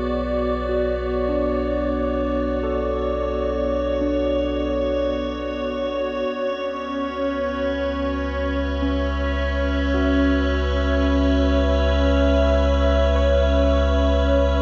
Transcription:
Already playing: B1 B3 F#4 G#4 C#5 D5
0.69 F#4
1.29 D4
2.63 A4
4.01 D4
6.27 C#2 C#4
6.51 B4
8.45 E5
8.82 C#4
9.94 F#4
13.16 C#5

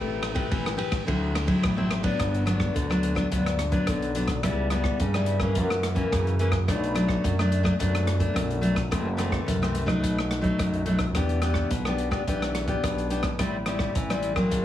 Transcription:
Already playing: A1 A3 C4 G4 B4
0.23 cross-stick, ride
0.34 C4 G4 B4, kick, ride
0.51 A1 E3, kick, ride
0.66 cross-stick
0.77 C4 G4 B4, ride
0.92 kick, cross-stick, ride
1.06 D2 D3 F#3 C4 E4, kick, ride
1.35 cross-stick, ride
1.47 F#3 C4 E4, kick, ride
1.63 A1 A2, kick, cross-stick, ride
1.77 F#3 C4 E4
1.91 cross-stick, ride
2.03 F#3 B3 D4, kick, ride
2.19 G1 G2, kick, cross-stick, closed hi-hat
2.34 closed hi-hat
2.46 F#3 B3 D4, cross-stick, closed hi-hat
2.60 kick, cross-stick
2.74 D2 D3, kick, closed hi-hat
2.90 F#3 B3 D4, cross-stick
3.03 closed hi-hat
3.15 F#3 B3 D4, kick, cross-stick
3.31 D2 G2 F#3 B3 D4, kick, closed hi-hat
3.46 cross-stick, closed hi-hat
3.59 cross-stick, closed hi-hat
3.72 F#3 B3 D4, kick, closed hi-hat
3.87 B1 D3, kick, cross-stick, closed hi-hat
4.02 closed hi-hat
4.15 F#3 B3 D4, closed hi-hat
4.28 kick, cross-stick, closed hi-hat
4.43 C#2 C#3 G3 B3 E4, kick, cross-stick, closed hi-hat
4.70 G3 B3 E4, cross-stick, closed hi-hat
4.84 kick, cross-stick
5.00 G2 C#3, kick, closed hi-hat
5.14 G3 B3 E4, cross-stick, closed hi-hat
5.26 closed hi-hat
5.40 E3 A#3 C#4, kick, cross-stick
5.55 F#2, kick, closed hi-hat
5.70 cross-stick
5.83 cross-stick, closed hi-hat
5.95 E3 A#3 C#4, kick, closed hi-hat
6.12 F#2 C#3, kick, cross-stick, closed hi-hat
6.27 closed hi-hat
6.39 E3 A#3 C#4, closed hi-hat
6.52 kick, cross-stick, closed hi-hat
6.68 B1 B2 F#3 A3 D4, kick, cross-stick, closed hi-hat
6.84 closed hi-hat
6.94 F#3 A3 D4, cross-stick, closed hi-hat
7.08 kick, cross-stick
7.24 F#2, kick, closed hi-hat
7.39 F#3 A3 D4, cross-stick
7.52 closed hi-hat
7.63 F#3 A3 D4, kick, cross-stick
7.79 F#2 B2 F#3 A3 D4, kick, closed hi-hat
7.95 cross-stick, closed hi-hat
8.07 cross-stick, closed hi-hat
8.20 F#3 A3 D4, kick, closed hi-hat
8.34 B1 F#2, kick, cross-stick, closed hi-hat
8.51 closed hi-hat
8.61 F#3 A3 D4, closed hi-hat
8.76 kick, cross-stick, closed hi-hat
8.91 F#1 F#2 E3 A3 C4, kick, cross-stick, closed hi-hat
9.17 E3 A3 C4, cross-stick, closed hi-hat
9.32 kick, cross-stick
9.46 C2 F#2, kick, closed hi-hat
9.62 E3 A3 C4, cross-stick, closed hi-hat
9.75 closed hi-hat
9.86 F#3 A3 D#4, kick, cross-stick
10.02 B1 B2, kick, closed hi-hat
10.19 cross-stick
10.31 cross-stick, closed hi-hat
10.41 F#3 A3 D#4, kick, closed hi-hat
10.59 B1 F#2, kick, cross-stick, closed hi-hat
10.74 closed hi-hat
10.86 F#3 A3 D#4, closed hi-hat
10.99 kick, cross-stick, closed hi-hat
11.15 E2 E3 B3 D4 G4, kick, cross-stick, closed hi-hat
11.29 closed hi-hat
11.42 B3 D4 G4, cross-stick, closed hi-hat
11.54 kick, cross-stick
11.70 B1 B2, kick, closed hi-hat
11.85 B3 D4 G4, cross-stick
11.98 closed hi-hat
12.11 B3 D4 G4, kick, cross-stick
12.27 B1 E3 B3 D4 G4, kick, closed hi-hat
12.42 cross-stick, closed hi-hat
12.55 cross-stick, closed hi-hat
12.67 B3 D4 G4, kick, closed hi-hat
12.83 B1 B2, kick, cross-stick, closed hi-hat
12.98 closed hi-hat
13.10 B3 D4 G4, closed hi-hat
13.23 kick, cross-stick, closed hi-hat
13.39 A1 A2 G3 C4 E4, kick, cross-stick, closed hi-hat
13.66 G3 C4 E4, cross-stick, closed hi-hat
13.79 kick, cross-stick
13.95 A1 E3, kick, closed hi-hat
14.10 G3 C4 E4, cross-stick, closed hi-hat
14.23 closed hi-hat
14.36 F#3 A#3 C4, kick, cross-stick
14.51 G#1 G#2, kick, closed hi-hat

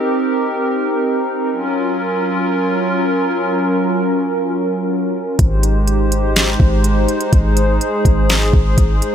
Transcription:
Already playing: C4 D#4 G4 A#4
1.52 F#3 C#4 F4 A#4
5.39 G#1 G#3 D#4 G4 C5, kick, closed hi-hat
5.63 closed hi-hat
5.88 closed hi-hat
6.12 closed hi-hat
6.36 snare, closed hi-hat
6.60 G#1, kick
6.84 closed hi-hat
7.09 closed hi-hat
7.21 closed hi-hat
7.32 G#1 G#4, kick, closed hi-hat
7.57 closed hi-hat
7.81 closed hi-hat
8.05 G#1, kick, closed hi-hat
8.30 snare, closed hi-hat
8.53 G#1, kick
8.78 G#1, kick, closed hi-hat
9.02 closed hi-hat

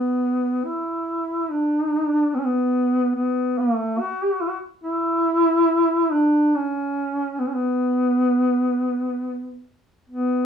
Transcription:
Already playing: B3
0.65 E4
1.51 D4
2.34 B3
2.39 C#4
2.45 B3
3.15 B3
3.59 A3
3.99 F#4
4.23 G4
4.32 F#4
4.41 E4
4.49 F#4
4.84 E4
6.12 D4
6.55 C#4
7.39 B3
7.48 C#4
7.54 B3
10.10 B3

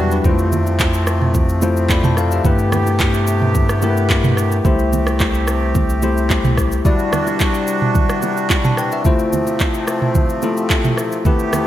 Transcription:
Already playing: E2 E3 F#3 G3 D4 E4 F#4 B4 D5 E5 G5
0.00 G4
0.11 D4 B4, shaker
0.24 F2 C3 F3 G3 A3 C4 E4 F4 C5, kick, low conga, shaker
0.31 A3
0.39 shaker
0.52 low bongo, low conga, shaker
0.66 high bongo, shaker
0.79 kick, clap, high bongo, shaker
0.94 shaker
1.07 cross-stick, shaker
1.22 mid tom
1.34 kick, low conga, shaker
1.49 shaker
1.62 A3 E4 F4 C5, high bongo, low bongo, shaker
1.77 shaker
1.90 D5 B5, kick, clap, high bongo, shaker
2.04 C5 A5, mid tom, low bongo, shaker
2.17 A4 F5, cross-stick, shaker
2.31 G4 E5, shaker
2.44 G2 A3 B3 E4 G4 B4, kick, low conga, shaker
2.59 shaker
2.72 cross-stick, low bongo, low conga, shaker
2.86 high bongo, shaker
3.00 kick, clap, high bongo, shaker
3.14 shaker
3.27 shaker
3.42 mid tom
3.54 kick, low conga, shaker
3.69 cross-stick, shaker
3.82 A3 E4 G4 A#4, high bongo, low bongo, shaker
3.90 B4
3.97 shaker
4.10 kick, clap, high bongo, shaker
4.24 mid tom, low bongo, shaker
4.37 cross-stick, shaker
4.52 shaker
4.65 C2 A3 C4 E4 G4 C5, kick, low conga, shaker
4.79 shaker
4.93 low bongo, low conga, shaker
5.06 cross-stick, high bongo, shaker
5.20 kick, clap, high bongo, shaker
5.34 shaker
5.47 cross-stick, shaker
5.75 kick, low conga, shaker
5.90 shaker
6.02 A3 E4 G4 C5, high bongo, low bongo, shaker
6.17 shaker
6.30 kick, clap, high bongo, shaker
6.44 mid tom, low bongo, shaker
6.57 kick, cross-stick, shaker
6.72 shaker
6.85 G3 D4 E4 F#4 D5, kick, low conga, shaker
6.99 shaker
7.13 cross-stick, low bongo, low conga, shaker
7.27 high bongo, shaker
7.40 kick, clap, high bongo, shaker
7.54 shaker
7.67 shaker
7.82 mid tom
7.95 kick, low conga, shaker
8.09 cross-stick, shaker
8.22 high bongo, low bongo, shaker
8.37 shaker
8.50 kick, clap, high bongo, shaker
8.64 A5, mid tom, low bongo, shaker
8.77 B4 G5, cross-stick, shaker
8.92 G4 E5, shaker
9.05 F3 A3 C4 E4 F4 C5, kick, low conga, shaker
9.19 shaker
9.33 low bongo, low conga, shaker
9.47 high bongo, shaker
9.60 kick, clap, high bongo, shaker
9.74 shaker
9.88 cross-stick, shaker
10.02 mid tom
10.15 kick, low conga, shaker
10.29 shaker
10.42 A3 E4 F4 A4, high bongo, low bongo, shaker
10.57 shaker
10.70 kick, clap, high bongo, shaker
10.84 mid tom, low bongo, shaker
10.97 cross-stick, shaker
11.12 shaker
11.25 A3 B3 E4 G4 B4, kick, low conga, shaker
11.39 shaker
11.53 cross-stick, low bongo, low conga, shaker

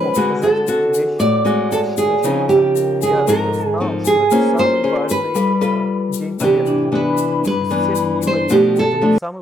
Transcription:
Already playing: F3 G#3 C#4 D#4 B4 C5 B5
0.15 D3 G#3 C4 F#4, shaker
0.42 A4 A5, shaker
0.67 C4 F#4, shaker
0.94 shaker
0.98 G#4
1.18 A2 D5 D6, shaker
1.45 G#3 C4 F#4, shaker
1.71 A4 A5, shaker
1.96 G#4 G#5, shaker
2.23 C#3 F3 C4 D#4, shaker
2.49 G4 G5, shaker
2.75 A#4, shaker
3.01 G#4 G#5, shaker
3.25 G#2 F3 C4 D#4 A#4 A#5, shaker
3.53 shaker
3.80 F3 C4 D#4
4.05 G#4 G#5, shaker
4.31 A#3 C#4 F4 G#4 C5, shaker
4.57 C5 C6, shaker
4.83 C#4 G#4 C5
5.09 B4 B5, shaker
5.35 G3 F4 A4 B4, shaker
5.61 F4 A4 B4, shaker
6.13 shaker
6.40 C3 E3 B3 D4 G5, shaker
6.44 G4
6.66 D4, shaker
6.92 E3 B3 D4 B4 B5
7.18 shaker
7.44 G2 B4 B5, shaker
7.70 E3 B3 D4, shaker
7.96 shaker
8.22 C6, shaker
8.27 C5
8.49 B2 F3 A3 D4 G4, shaker
8.54 G5
8.76 A4 A5, shaker
9.01 F3 A3 D4

